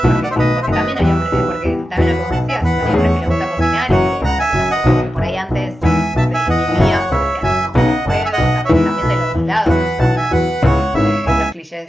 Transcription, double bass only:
\new Staff \with { instrumentName = "Double bass" } { \clef bass \time 3/4 \key e \minor \tempo 4 = 187 b,,8 r8 b,,8 r8 fis,,8 r8 | e,8 r8 b,,8 r8 e,8 r8 | \key e \major e,8 r8 b,,8 r8 e,8 d,8 | e,8 r8 e,8 r8 e,8 r8 |
fis,,8 r8 cis,8 r8 fis,,8 r8 | b,,8 r8 fis,,8 r8 b,,8 r8 | e,8 r8 b,,8 r8 e,8 r8 | fis,,8 r8 cis,8 r8 fis,,8 r8 |
b,,8 r8 fis,,8 r8 b,,8 r8 | e,8 r8 b,,8 r8 e,8 r8 | e,8 r8 b,,8 r8 e,8 r8 | cis,8 r8 gis,,8 r8 cis,8 r8 | }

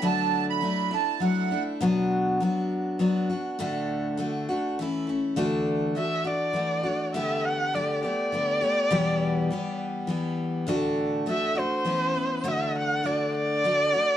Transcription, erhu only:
\new Staff \with { instrumentName = "Erhu" } { \time 3/4 \key d \major \tempo 4 = 102 r2. | r2. | r2. | r4 e''8 d''4. |
e''8 fis''8 d''8 d''4.~ | d''4. r4. | r4 e''8 c''4. | e''8 fis''8 d''8 d''4. | }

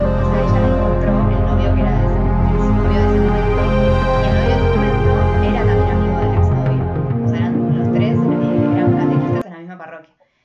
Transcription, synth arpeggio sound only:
\new Staff \with { instrumentName = "Synth arpeggio sound" } { \clef bass \time 4/4 \key f \dorian \tempo 4 = 102 f,16 f,16 aes16 aes,16 f,16 f,16 f,16 aes16 aes,16 f,16 f,16 f,16 aes16 aes,16 f,16 f,16 | f,16 aes16 aes,16 f,16 f,16 f,16 aes16 aes,16 f,16 f,16 f,16 aes16 aes,16 f,16 f,16 f,16 | aes16 aes,16 f,16 f,16 f,16 aes16 aes,16 f,16 f,16 f,16 aes,16 f,16 c16 c16 f,16 ees16 | bes,16 bes,16 bes,16 d'16 d16 bes,16 bes,16 bes,16 d'16 d16 bes,16 bes,16 bes,16 d'16 d16 bes,16 | }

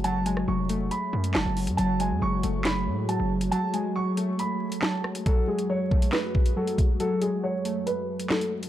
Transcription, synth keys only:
\new Staff \with { instrumentName = "Synth keys" } { \clef bass \time 4/4 \key fis \minor \tempo 4 = 138 fis8 gis8 fis8 a4. fis4 | fis8 gis8 fis8 a4. fis4 | fis8 gis8 fis8 a4. fis4 | fis8 gis8 fis8 a4. fis4 |
fis8 gis8 fis8 a4. fis4 | }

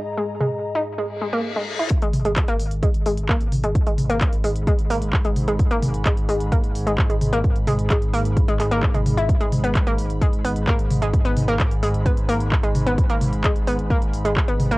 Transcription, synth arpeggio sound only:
\new Staff \with { instrumentName = "Synth arpeggio sound" } { \clef bass \time 4/4 \key gis \minor \tempo 4 = 130 r16 gis16 r16 gis16 r8 dis'16 r16 gis16 r16 gis16 ais16 r16 gis16 r16 e'16 | r16 gis16 r16 gis16 r16 ais16 r8 gis16 r16 gis16 r16 ais16 r8 gis16 | r16 gis16 r16 ais16 r8 gis16 r16 gis16 r16 ais16 r8 gis16 r16 gis16 | r16 ais16 r8 gis16 r16 gis16 r16 ais16 r8 gis16 r16 gis16 r16 ais16 |
r8 gis16 r16 gis16 r16 ais16 r8 gis16 gis16 ais16 r16 gis16 r16 e'16 | r16 gis16 r16 b16 r16 ais16 r8 gis16 r16 b16 r16 ais16 r8 gis16 | r16 b16 r16 ais16 r8 gis16 r16 b16 r16 ais16 r8 gis16 r16 b16 | r16 ais16 r8 gis16 r16 b16 r16 ais16 r8 gis16 r16 b16 r16 ais16 | }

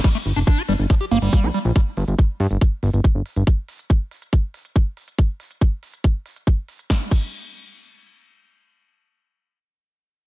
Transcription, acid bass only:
\new Staff \with { instrumentName = "Acid bass" } { \time 4/4 \key g \minor \tempo 4 = 140 g16 a16 r16 d'16 d'16 g'16 g16 r16 f16 g'16 bes16 g8 g'16 g16 r16 | r1 | r1 | r1 |
r1 | r1 | }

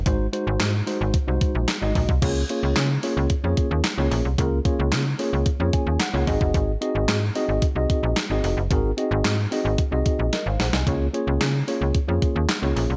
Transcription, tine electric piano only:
\new Staff \with { instrumentName = "Tine electric piano" } { \time 4/4 \key des \major \tempo 4 = 111 << { r1 | r1 | r2 r8 aes''8 ges''4 | r1 |
r2. <bes' ees''>16 <c'' f''>16 <c'' ges''>16 <ees'' aes''>16~ | <ees'' aes''>16 r2. r8. | } \\ { <aes ees' ges' c''>16 r16 <aes ees' ges' c''>8. r16 <aes ees' ges' c''>8 r16 <aes ees' ges' c''>8. r16 <aes ees' ges' ees''>8 r16 | <bes des' f' aes' des''>16 r16 <bes des' f' aes' des''>8. r16 <bes des' f' aes' des''>8 r16 <bes des' f' aes' des''>8. r16 <bes des' f' aes' des''>8 r16 | <bes des' f' aes' bes'>16 r16 <bes des' f' aes' des''>8. r16 <bes des' f' aes' des''>8 r16 <bes des' f' aes' des''>8. r16 <bes des' f' aes' des''>16 <c' ees' ges' aes' ees''>8~ | <c' ees' ges' aes' ees''>16 r16 <c' ees' ges' aes' ees''>8. r16 <c' ees' ges' aes' ees''>8 r16 <c' ees' ges' aes' ees''>8. r16 <c' ees' ges' aes' ees''>8 r16 |
<c' ees' ges' aes' bes'>16 r16 <c' ees' ges' aes' ees''>8. r16 <c' ees' ges' aes' ees''>8 r16 <c' ees' ges' aes' ees''>8. r4 | <bes des' f' aes' des''>16 r16 <bes des' f' aes' des''>8. r16 <bes des' f' aes' des''>8 r16 <bes des' f' aes' des''>8. r16 <bes des' f' aes' des''>8 r16 | } >> }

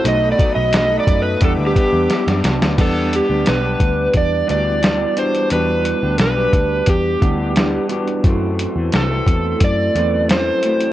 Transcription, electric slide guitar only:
\new Staff \with { instrumentName = "Electric slide guitar" } { \time 4/4 \key e \minor \tempo 4 = 88 \tuplet 3/2 { dis''8 d''8 dis''8 dis''8 d''8 b'8 a'8 g'4~ } g'8 r8 | a'8 g'8 b'4 d''8 d''4 c''8 | b'4 b'4 g'4. r8 | r4 a'4 d''4 c''4 | }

